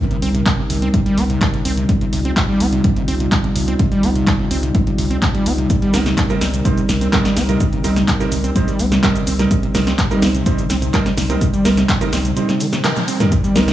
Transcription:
Already playing: G3 C4 D#4 A#4
0.11 C3, closed hi-hat
0.22 C2 C4, open hi-hat
0.35 C3, closed hi-hat
0.46 C3, kick, clap, closed hi-hat
0.58 C3
0.70 C2 C3, open hi-hat
0.82 C4, closed hi-hat
0.94 C3, kick, closed hi-hat
1.06 G3, closed hi-hat
1.17 C2 C4, open hi-hat
1.30 C3, closed hi-hat
1.41 C3, kick, clap, closed hi-hat
1.54 C3, closed hi-hat
1.65 C2 C4, open hi-hat
1.77 C3, closed hi-hat
1.89 C3 F4, kick, closed hi-hat
2.01 C3, closed hi-hat
2.13 C2 C3, open hi-hat
2.25 C4, closed hi-hat
2.37 C3, kick, clap, closed hi-hat
2.49 G3
2.60 C2 C4, open hi-hat
2.73 C3, closed hi-hat
2.84 C3, kick, closed hi-hat
2.96 C3, closed hi-hat
3.08 C2 C4, open hi-hat
3.20 C3, closed hi-hat
3.32 C3, kick, clap, closed hi-hat
3.44 C3, closed hi-hat
3.56 C2 C3, open hi-hat
3.68 C4, closed hi-hat
3.79 C3, kick, closed hi-hat
3.92 G3, closed hi-hat
4.03 C2 C4, open hi-hat
4.15 C3, closed hi-hat
4.27 C3, kick, clap, closed hi-hat
4.39 C3
4.51 C2 C4, open hi-hat
4.63 C3, closed hi-hat
4.75 C3, kick, closed hi-hat
4.87 C3, closed hi-hat
4.98 C2 C3, open hi-hat
5.11 C4, closed hi-hat
5.22 C3, kick, clap, closed hi-hat
5.35 G3, closed hi-hat
5.46 C2 C4, open hi-hat
5.58 C3, closed hi-hat
5.70 C3 A#4, kick, closed hi-hat, shaker
5.82 G3, closed hi-hat
5.94 C2 G3 C4 D#4 A#4, snare, open hi-hat, shaker
6.06 C3, snare, closed hi-hat, shaker
6.17 C3, kick, clap, closed hi-hat, shaker
6.30 C3 G3 C4 D#4 A#4, shaker
6.41 C2 C4, snare, open hi-hat, shaker
6.54 C3, closed hi-hat, shaker
6.65 C3 G3 C4 D#4 C5, kick, closed hi-hat, shaker
6.77 C3, closed hi-hat, shaker
6.89 C2 C3, snare, open hi-hat, shaker
7.01 C4, closed hi-hat, shaker
7.13 C3 G3 C4 D#4 A#4, kick, clap, closed hi-hat, shaker
7.25 G3, snare, closed hi-hat, shaker
7.36 C2 C4, snare, open hi-hat, shaker
7.49 C3 G3 C4 D#4 A#4, closed hi-hat, shaker
7.60 C3, kick, closed hi-hat, shaker
7.73 C3, closed hi-hat
7.84 C2 G3 C4 D#4 A#4, open hi-hat, shaker
7.96 C3, snare, closed hi-hat, shaker
8.08 C3, kick, clap, closed hi-hat, shaker
8.20 C3 G3 C4 D#4 A#4, shaker
8.32 C2 C3, open hi-hat, shaker
8.44 C4, closed hi-hat, shaker
8.55 C3 G3 C4 D#4 C5, kick, closed hi-hat, shaker
8.68 G3, closed hi-hat, shaker
8.79 C2 C4, open hi-hat, shaker
8.92 C3, snare, closed hi-hat, shaker
9.03 C3 G3 C4 D#4 A#4, kick, clap, closed hi-hat, shaker
9.15 C3, closed hi-hat, shaker
9.27 C2 C4, open hi-hat, shaker
9.39 C3 G3 C4 D#4 A#4, snare, closed hi-hat, shaker
9.51 C3 C5, kick, closed hi-hat, shaker
9.63 C3, closed hi-hat
9.75 C2 C3 G3 C4 D#4 A#4, snare, open hi-hat, shaker
9.87 C4, snare, closed hi-hat, shaker
9.98 C3, kick, clap, closed hi-hat, shaker
10.11 G3 C4 D#4 A#4, shaker
10.22 C2 C4, snare, open hi-hat, shaker
10.35 C3, closed hi-hat, shaker
10.46 C3 G3 C4 D#4 C5, kick, closed hi-hat, shaker
10.58 C3, closed hi-hat, shaker
10.70 C2 C4, snare, open hi-hat, shaker
10.82 C3, closed hi-hat, shaker
10.94 C3 G3 C4 D#4 A#4, kick, clap, closed hi-hat, shaker
11.06 C3, snare, closed hi-hat, shaker
11.17 C2 C3, snare, open hi-hat, shaker
11.30 G3 C4 D#4 A#4, closed hi-hat, shaker
11.41 C3, kick, closed hi-hat, shaker
11.54 G3, closed hi-hat, shaker
11.65 C2 G3 C4 D#4 A#4, snare, open hi-hat, shaker
11.77 C3, snare, closed hi-hat, shaker
11.89 C3, kick, clap, closed hi-hat, shaker
12.01 C3 G3 C4 D#4 A#4, closed hi-hat, shaker
12.13 C2 C4, snare, open hi-hat, shaker
12.25 C3, closed hi-hat, shaker
12.36 C3 G3 C4 D#4 C5, closed hi-hat, shaker
12.49 C3, snare, closed hi-hat, shaker
12.60 D#3, open hi-hat, shaker
12.73 C3, snare, closed hi-hat, shaker
12.84 C3 G3 C4 D#4 A#4, clap, closed hi-hat, high tom, shaker
12.96 C3, closed hi-hat, high tom, shaker
13.08 C4, open hi-hat, shaker
13.20 A#2 G3 C4 D#4 A#4, snare, closed hi-hat, mid tom, shaker
13.32 C3 G3 C4 D#4 A#4, kick, closed hi-hat, shaker
13.44 G3, closed hi-hat, shaker
13.56 C2 G3 C4 D#4 A#4, snare, open hi-hat, low conga, shaker
13.68 C3, snare, closed hi-hat, shaker

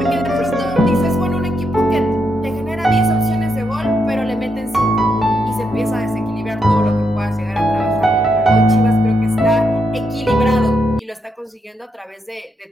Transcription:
Already playing: F1 F2 B3 C#4 G#4 C#5 F5
0.05 F5
0.29 D5
0.53 C#5
0.76 F#1 F#2 B4
1.74 A3 C#4 F#4 A4
2.85 A1 A2 F#5
3.82 A3 C#4 E4 E5
4.75 A1 A2 C#6
4.98 B5
5.21 A5
5.72 A3 C#4 E4
6.62 G#1 G#2 B5
7.56 E3 D4 E4 G#5
7.80 E5
8.03 F#5
8.24 E5
8.46 A1 A2 F#5
9.38 E3 C#4 E4 E5
10.27 D1 D2 B4

